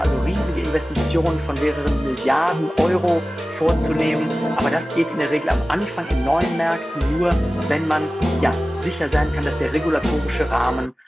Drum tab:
RD |xxxxxxxxxxxx|xxxxxxxxxxxx|xxxxxxxxxxxx|
SD |---o-----o--|---o-----o-o|---o-----o--|
BD |o-----o-----|o-----o-o--o|o-----o-----|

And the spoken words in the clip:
also riesige Investitionen von mehreren Milliarden Euro vorzunehmen. Aber das geht in der Regel am Anfang in neuen Märkten nur, wenn man ja sicher sein kann, dass der regulatorische Rahmen